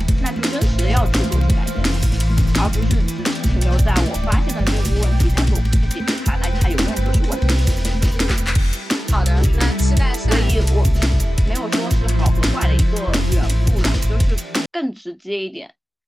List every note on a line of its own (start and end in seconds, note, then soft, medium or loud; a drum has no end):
0.00 5.52 E3 medium
0.00 2.88 C5 medium
0.00 2.88 F5 medium
0.00 ride medium
0.00 muted conga medium
0.08 0.24 D1 loud
0.08 kick loud
0.08 closed hi-hat medium
0.08 ride medium
0.08 high conga medium
0.18 ride soft
0.26 closed hi-hat medium
0.26 ride medium
0.26 cabasa medium
0.36 high conga medium
0.44 snare loud
0.44 closed hi-hat medium
0.44 ride medium
0.53 closed hi-hat soft
0.53 ride soft
0.61 1.22 A1 medium
0.61 kick medium
0.61 snare medium
0.61 closed hi-hat medium
0.61 ride medium
0.61 muted conga medium
0.61 high conga loud
0.61 cabasa medium
0.78 closed hi-hat loud
0.78 ride loud
0.88 snare soft
0.88 high conga medium
0.97 kick loud
0.97 closed hi-hat medium
0.97 ride medium
0.97 cabasa medium
1.06 cabasa soft
1.14 snare loud
1.14 closed hi-hat loud
1.14 ride medium
1.24 closed hi-hat soft
1.24 high conga medium
1.32 1.48 C2 medium
1.32 closed hi-hat medium
1.32 ride medium
1.32 cabasa medium
1.41 muted conga medium
1.49 kick loud
1.49 closed hi-hat medium
1.49 ride medium
1.49 high conga medium
1.67 closed hi-hat medium
1.67 ride medium
1.67 muted conga medium
1.67 cabasa medium
1.76 2.01 F1 loud
1.76 high conga medium
1.85 snare loud
1.85 closed hi-hat medium
1.85 open hi-hat medium
1.94 snare soft
1.94 closed hi-hat soft
2.03 2.63 A1 medium
2.03 kick medium
2.03 open hi-hat medium
2.03 ride medium
2.03 muted conga medium
2.03 high conga medium
2.03 cabasa medium
2.12 snare soft
2.12 closed hi-hat soft
2.20 closed hi-hat loud
2.20 ride loud
2.30 high conga medium
2.38 kick loud
2.38 snare soft
2.38 closed hi-hat medium
2.38 ride medium
2.38 cabasa medium
2.47 snare soft
2.47 cabasa soft
2.55 snare loud
2.55 closed hi-hat medium
2.55 ride medium
2.64 kick medium
2.64 snare soft
2.64 closed hi-hat soft
2.64 high conga loud
2.73 2.89 A1 medium
2.73 closed hi-hat medium
2.73 ride medium
2.73 cabasa medium
2.82 ride soft
2.82 muted conga medium
2.91 3.07 E1 loud
2.91 5.53 D5 medium
2.91 8.52 G5 medium
2.91 kick loud
2.91 closed hi-hat medium
2.91 ride loud
2.91 high conga loud
3.00 ride soft
3.08 closed hi-hat medium
3.08 ride medium
3.08 cabasa medium
3.18 high conga medium
3.26 snare loud
3.26 closed hi-hat medium
3.26 ride medium
3.35 closed hi-hat soft
3.35 ride soft
3.43 4.05 B1 medium
3.43 kick medium
3.43 snare soft
3.43 closed hi-hat medium
3.43 ride medium
3.43 muted conga medium
3.43 high conga medium
3.43 cabasa medium
3.61 closed hi-hat medium
3.61 ride medium
3.71 snare soft
3.71 high conga medium
3.79 kick loud
3.79 closed hi-hat medium
3.79 ride medium
3.79 cabasa medium
3.88 cabasa soft
3.96 snare loud
3.96 closed hi-hat medium
3.96 ride loud
4.06 closed hi-hat soft
4.06 high conga medium
4.14 4.30 D1 medium
4.14 closed hi-hat medium
4.14 ride medium
4.14 cabasa medium
4.24 muted conga medium
4.32 kick loud
4.32 closed hi-hat medium
4.32 ride medium
4.32 high conga loud
4.49 closed hi-hat medium
4.49 ride medium
4.49 muted conga medium
4.49 cabasa medium
4.59 4.84 G1 loud
4.59 high conga medium
4.67 snare loud
4.67 closed hi-hat medium
4.67 open hi-hat medium
4.77 snare medium
4.77 closed hi-hat soft
4.85 5.57 B1 medium
4.85 kick medium
4.85 open hi-hat medium
4.85 ride medium
4.85 muted conga soft
4.85 high conga medium
4.85 cabasa medium
4.94 snare soft
5.03 closed hi-hat medium
5.03 ride medium
5.12 high conga medium
5.20 kick loud
5.20 snare soft
5.20 closed hi-hat medium
5.20 ride medium
5.20 cabasa medium
5.29 ride soft
5.29 cabasa soft
5.38 snare loud
5.38 closed hi-hat medium
5.38 ride medium
5.47 kick medium
5.47 closed hi-hat soft
5.47 ride medium
5.47 high conga medium
5.55 5.72 A1 medium
5.55 8.53 C4 medium
5.55 8.53 B4 medium
5.55 closed hi-hat medium
5.55 ride soft
5.55 cabasa medium
5.65 ride medium
5.65 muted conga medium
5.72 5.89 A1 loud
5.72 kick loud
5.72 closed hi-hat medium
5.72 ride medium
5.72 high conga medium
5.83 ride soft
5.91 closed hi-hat medium
5.91 ride medium
5.91 cabasa medium
6.00 high conga medium
6.08 snare loud
6.08 closed hi-hat medium
6.08 ride medium
6.18 closed hi-hat soft
6.18 ride soft
6.26 6.87 E1 medium
6.26 kick medium
6.26 closed hi-hat medium
6.26 ride medium
6.26 muted conga soft
6.26 high conga loud
6.26 cabasa medium
6.44 closed hi-hat medium
6.44 ride medium
6.53 snare soft
6.53 high conga medium
6.61 kick loud
6.61 closed hi-hat medium
6.61 ride medium
6.61 cabasa medium
6.71 cabasa soft
6.79 snare loud
6.79 closed hi-hat medium
6.79 ride loud
6.88 closed hi-hat soft
6.88 high conga loud
6.96 7.13 G1 medium
6.96 closed hi-hat medium
6.96 ride medium
6.96 cabasa medium
7.06 ride soft
7.06 muted conga medium
7.14 kick loud
7.14 closed hi-hat medium
7.14 ride medium
7.14 high conga medium
7.24 ride medium
7.32 closed hi-hat medium
7.32 ride soft
7.32 muted conga medium
7.32 cabasa medium
7.41 7.66 C2 loud
7.41 ride medium
7.41 high conga medium
7.49 snare loud
7.49 closed hi-hat medium
7.49 open hi-hat medium
7.59 snare medium
7.59 closed hi-hat soft
7.67 8.28 E1 medium
7.67 kick medium
7.67 snare loud
7.67 open hi-hat medium
7.67 ride medium
7.67 muted conga medium
7.67 high conga loud
7.67 cabasa medium
7.77 snare soft
7.77 cabasa soft
7.85 snare medium
7.85 closed hi-hat loud
7.85 ride medium
7.95 high conga medium
8.02 kick loud
8.02 snare soft
8.02 snare loud
8.02 closed hi-hat medium
8.02 ride medium
8.02 cabasa medium
8.12 cabasa soft
8.20 snare loud
8.20 closed hi-hat medium
8.20 ride medium
8.29 kick medium
8.29 snare loud
8.29 clap medium
8.29 closed hi-hat soft
8.29 ride medium
8.29 high conga loud
8.38 8.54 E1 medium
8.38 closed hi-hat medium
8.38 cabasa medium
8.47 clap loud
8.47 closed hi-hat soft
8.47 ride medium
8.47 muted conga medium
8.55 8.71 F1 loud
8.55 11.18 G3 medium
8.55 14.16 E4 medium
8.55 11.18 A4 medium
8.55 kick loud
8.55 closed hi-hat medium
8.55 crash loud
8.55 ride medium
8.64 ride soft
8.73 closed hi-hat medium
8.73 ride medium
8.73 cabasa medium
8.90 snare loud
8.90 closed hi-hat loud
8.90 ride medium
9.01 ride soft
9.08 9.69 C2 medium
9.08 kick medium
9.08 snare soft
9.08 closed hi-hat medium
9.08 ride medium
9.08 cabasa medium
9.26 closed hi-hat loud
9.26 ride medium
9.36 snare soft
9.44 kick loud
9.44 closed hi-hat medium
9.44 ride medium
9.44 cabasa medium
9.53 cabasa soft
9.61 snare loud
9.61 closed hi-hat loud
9.61 ride loud
9.79 9.95 C2 medium
9.79 closed hi-hat medium
9.79 ride medium
9.79 cabasa medium
9.97 kick loud
9.97 closed hi-hat loud
9.97 ride medium
10.14 closed hi-hat medium
10.14 ride medium
10.14 cabasa medium
10.24 10.48 A1 loud
10.32 snare loud
10.32 closed hi-hat loud
10.32 open hi-hat medium
10.41 snare soft
10.49 11.22 C2 medium
10.49 kick medium
10.49 open hi-hat medium
10.49 ride medium
10.49 cabasa medium
10.60 snare soft
10.67 closed hi-hat loud
10.67 ride medium
10.85 kick loud
10.85 closed hi-hat medium
10.85 ride medium
10.85 cabasa medium
10.94 snare soft
10.94 cabasa soft
11.02 snare loud
11.02 closed hi-hat loud
11.02 ride loud
11.12 kick medium
11.12 snare medium
11.19 11.36 D1 medium
11.19 14.18 F3 medium
11.19 14.18 C5 medium
11.19 closed hi-hat medium
11.19 ride medium
11.19 cabasa medium
11.38 11.54 D1 loud
11.38 kick loud
11.38 closed hi-hat medium
11.38 ride loud
11.47 ride soft
11.55 closed hi-hat medium
11.55 ride medium
11.55 cabasa medium
11.73 snare loud
11.73 closed hi-hat medium
11.73 ride medium
11.82 ride soft
11.91 12.52 A1 medium
11.91 kick medium
11.91 snare medium
11.91 closed hi-hat medium
11.91 ride medium
11.91 cabasa medium
12.08 closed hi-hat loud
12.08 ride medium
12.18 snare soft
12.26 kick loud
12.26 closed hi-hat medium
12.26 ride medium
12.26 cabasa medium
12.35 cabasa soft
12.43 snare loud
12.43 closed hi-hat loud
12.43 ride medium
12.61 12.77 C2 medium
12.61 closed hi-hat medium
12.61 ride medium
12.61 cabasa medium
12.79 kick loud
12.79 closed hi-hat medium
12.79 ride medium
12.96 closed hi-hat medium
12.96 ride medium
12.96 cabasa medium
13.06 13.31 F1 loud
13.14 snare loud
13.14 closed hi-hat medium
13.14 open hi-hat medium
13.24 snare soft
13.32 13.93 A1 medium
13.32 kick medium
13.32 open hi-hat medium
13.32 ride medium
13.32 cabasa medium
13.41 snare soft
13.50 closed hi-hat loud
13.50 ride medium
13.67 kick loud
13.67 closed hi-hat medium
13.67 ride medium
13.67 cabasa medium
13.77 snare soft
13.77 cabasa soft
13.85 snare loud
13.85 closed hi-hat medium
13.85 ride medium
13.94 kick medium
13.94 snare loud
13.94 ride medium
14.02 14.19 A1 medium
14.02 closed hi-hat medium
14.02 ride medium
14.02 cabasa medium
14.20 14.36 E1 loud
14.20 14.66 E3 medium
14.20 14.66 D4 medium
14.20 14.66 G4 medium
14.20 kick loud
14.20 closed hi-hat medium
14.20 ride medium
14.29 ride soft
14.38 closed hi-hat medium
14.38 ride medium
14.38 cabasa medium
14.55 snare loud
14.55 closed hi-hat medium
14.55 ride loud